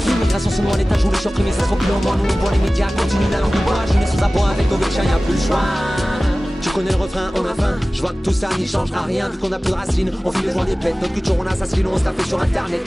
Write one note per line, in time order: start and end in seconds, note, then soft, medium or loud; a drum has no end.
0.00 0.18 D2 medium
0.00 0.91 A3 medium
0.00 0.93 E4 medium
0.00 2.63 F#4 medium
0.00 0.93 D5 medium
0.00 downlifter medium
0.08 0.40 E4 medium
0.08 snare loud
0.30 closed hi-hat medium
0.52 0.83 F#4 medium
0.63 0.82 E2 medium
0.73 kick loud
0.73 closed hi-hat medium
0.84 0.93 F#2 medium
0.95 1.15 B1 medium
0.95 2.66 B3 medium
0.95 2.66 D#4 medium
0.95 4.15 C#5 medium
0.95 1.51 C#5 medium
0.95 kick loud
1.06 closed hi-hat soft
1.16 closed hi-hat medium
1.38 1.79 B1 medium
1.59 2.16 B4 medium
1.59 kick loud
1.59 closed hi-hat medium
1.81 2.01 A1 medium
1.81 snare loud
2.03 2.34 B1 medium
2.03 closed hi-hat medium
2.14 kick medium
2.24 2.55 A4 medium
2.35 2.66 A1 medium
2.46 closed hi-hat medium
2.67 4.17 G#3 medium
2.67 4.17 C#4 medium
2.67 4.17 E4 medium
2.67 2.98 C#5 medium
2.67 kick loud
2.78 3.09 C#2 medium
2.78 closed hi-hat soft
2.89 closed hi-hat medium
3.10 3.41 C#2 medium
3.10 3.42 B4 medium
3.32 kick medium
3.32 closed hi-hat medium
3.43 3.85 C#2 medium
3.54 3.85 C#5 medium
3.54 snare loud
3.75 closed hi-hat medium
3.86 4.17 C#2 medium
3.97 4.17 F#5 medium
4.18 5.66 F#1 medium
4.18 8.61 A3 medium
4.18 8.61 C#4 medium
4.18 8.61 F#4 medium
4.18 8.61 C#5 medium
4.18 9.08 F#5 medium
4.18 kick loud
4.18 crash medium